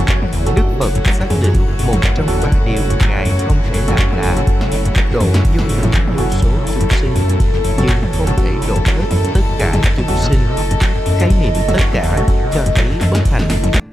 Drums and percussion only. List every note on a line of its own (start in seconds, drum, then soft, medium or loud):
0.08 kick loud
0.08 snare loud
0.08 clap loud
0.08 closed hi-hat medium
0.08 ride medium
0.22 mid tom medium
0.22 ride soft
0.33 open hi-hat medium
0.33 ride medium
0.46 snare medium
0.46 closed hi-hat medium
0.57 kick loud
0.57 closed hi-hat medium
0.57 ride medium
0.81 snare medium
0.81 open hi-hat loud
0.81 ride medium
0.95 closed hi-hat medium
1.06 kick loud
1.06 snare loud
1.06 clap loud
1.06 closed hi-hat medium
1.06 ride medium
1.19 snare soft
1.30 open hi-hat loud
1.30 mid tom loud
1.30 ride medium
1.44 snare medium
1.44 closed hi-hat medium
1.54 kick loud
1.54 closed hi-hat medium
1.54 open hi-hat medium
1.79 open hi-hat loud
1.79 ride medium
1.93 snare soft
1.93 closed hi-hat medium
1.93 mid tom medium
2.03 kick loud
2.03 snare loud
2.03 clap loud
2.03 closed hi-hat medium
2.03 ride medium
2.17 mid tom medium
2.17 ride soft
2.28 open hi-hat loud
2.28 ride medium
2.42 snare medium
2.42 closed hi-hat medium
2.52 kick loud
2.52 closed hi-hat soft
2.52 ride medium
2.76 open hi-hat loud
2.76 ride medium
2.90 closed hi-hat medium
3.00 kick loud
3.00 snare loud
3.00 clap loud
3.00 closed hi-hat medium
3.00 ride medium
3.15 ride soft
3.25 open hi-hat loud
3.25 ride medium
3.39 closed hi-hat medium
3.49 kick loud
3.49 closed hi-hat medium
3.49 ride medium
3.63 snare soft
3.74 open hi-hat loud
3.74 ride medium
3.88 snare soft
3.88 closed hi-hat medium
3.88 mid tom loud
3.98 kick loud
3.98 snare loud
3.98 clap loud
3.98 closed hi-hat medium
3.98 ride medium
4.12 mid tom loud
4.12 ride soft
4.23 open hi-hat loud
4.23 ride medium
4.37 snare medium
4.37 closed hi-hat medium
4.47 kick loud
4.47 closed hi-hat soft
4.47 ride medium
4.61 snare medium
4.72 snare medium
4.72 open hi-hat loud
4.72 ride medium
4.85 closed hi-hat medium
4.96 kick loud
4.96 snare loud
4.96 clap loud
4.96 closed hi-hat medium
4.96 ride loud
5.10 snare medium
5.20 open hi-hat loud
5.20 mid tom loud
5.20 ride medium
5.34 snare medium
5.34 closed hi-hat medium
5.45 kick loud
5.45 closed hi-hat medium
5.45 open hi-hat medium
5.59 snare medium
5.69 open hi-hat loud
5.69 ride medium
5.83 snare soft
5.83 closed hi-hat medium
5.83 mid tom loud
5.93 kick loud
5.93 snare loud
5.93 clap loud
5.93 closed hi-hat medium
5.93 ride medium
6.07 mid tom loud
6.07 ride soft
6.18 open hi-hat loud
6.18 ride medium
6.32 closed hi-hat medium
6.42 kick loud
6.42 closed hi-hat soft
6.42 ride medium
6.67 open hi-hat loud
6.67 ride medium
6.81 closed hi-hat medium
6.91 kick loud
6.91 snare loud
6.91 clap loud
6.91 closed hi-hat medium
6.91 ride loud
6.91 ride medium
7.05 ride soft
7.16 open hi-hat loud
7.16 ride medium
7.29 closed hi-hat medium
7.40 kick loud
7.40 closed hi-hat medium
7.40 ride medium
7.53 snare medium
7.64 open hi-hat loud
7.64 ride medium
7.78 snare soft
7.78 closed hi-hat medium
7.78 mid tom loud
7.89 kick loud
7.89 snare loud
7.89 clap loud
7.89 closed hi-hat medium
7.89 ride medium
8.03 mid tom loud
8.03 ride soft
8.13 open hi-hat medium
8.13 ride medium
8.27 snare soft
8.27 closed hi-hat medium
8.37 kick loud
8.37 closed hi-hat soft
8.37 ride medium
8.62 snare medium
8.62 open hi-hat loud
8.62 ride medium
8.76 closed hi-hat medium
8.86 kick loud
8.86 snare loud
8.86 clap loud
8.86 closed hi-hat medium
8.86 ride loud
8.86 ride medium
9.00 snare medium
9.11 open hi-hat medium
9.11 mid tom loud
9.11 ride medium
9.25 snare medium
9.25 closed hi-hat medium
9.35 kick loud
9.35 closed hi-hat medium
9.35 open hi-hat medium
9.35 ride medium
9.59 open hi-hat loud
9.59 ride medium
9.73 snare soft
9.73 closed hi-hat medium
9.73 mid tom loud
9.83 kick loud
9.83 snare loud
9.83 clap loud
9.83 closed hi-hat medium
9.83 ride medium
9.98 mid tom medium
9.98 ride soft
10.07 open hi-hat medium
10.07 ride medium
10.22 snare medium
10.22 closed hi-hat medium
10.32 kick loud
10.32 closed hi-hat medium
10.32 ride medium
10.57 open hi-hat loud
10.57 ride medium
10.71 closed hi-hat medium
10.81 kick loud
10.81 snare loud
10.81 clap loud
10.81 closed hi-hat medium
10.81 ride medium
10.95 ride soft
11.05 open hi-hat medium
11.05 ride medium
11.19 snare soft
11.19 closed hi-hat medium
11.30 kick loud
11.30 closed hi-hat medium
11.30 ride medium
11.44 snare medium
11.54 open hi-hat loud
11.54 ride medium
11.68 snare soft
11.68 closed hi-hat medium
11.68 mid tom loud
11.79 kick loud
11.79 snare loud
11.79 clap loud
11.79 closed hi-hat medium
11.79 ride medium
11.93 mid tom medium
11.93 ride soft
12.03 open hi-hat medium
12.03 ride medium
12.17 closed hi-hat medium
12.28 kick loud
12.28 closed hi-hat medium
12.28 ride medium
12.52 snare medium
12.52 open hi-hat loud
12.52 ride medium
12.66 closed hi-hat medium
12.76 kick loud
12.76 snare loud
12.76 clap loud
12.76 closed hi-hat medium
12.76 ride loud
12.76 ride medium
12.91 snare medium
13.01 snare loud
13.01 clap medium
13.01 open hi-hat medium
13.01 mid tom medium
13.01 ride medium
13.15 snare medium
13.15 closed hi-hat medium
13.25 kick loud
13.25 closed hi-hat medium
13.25 open hi-hat medium
13.25 ride medium
13.39 snare medium
13.49 snare loud
13.49 snare medium
13.49 open hi-hat loud
13.49 ride medium
13.64 closed hi-hat medium
13.64 mid tom medium
13.64 ride soft
13.74 kick loud
13.74 snare loud
13.74 snare medium
13.74 clap loud
13.74 closed hi-hat medium
13.74 ride medium